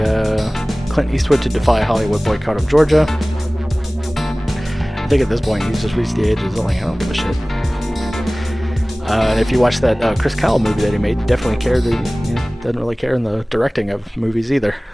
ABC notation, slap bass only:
X:1
M:4/4
L:1/16
Q:"Swing 16ths" 1/4=95
K:Gm
V:1 name="Slap bass" clef=bass
z2 F,,,3 z6 G,,,4 z | z12 G,,,2 G,,,2 | z2 F,,,3 B,,,6 z4 z | z12 G,,,2 G,,,2 |
z2 F,,,3 z6 G,,,4 z |]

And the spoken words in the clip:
Uh, Clint Eastwood to defy Hollywood boycott of Georgia. I think at this point he's just reached the edge. of like I don't give a shit. Uh, and if you watch that uh, Chris Kyle movie that he made, he definitely care. that he doesn't really care in the directing of movies either.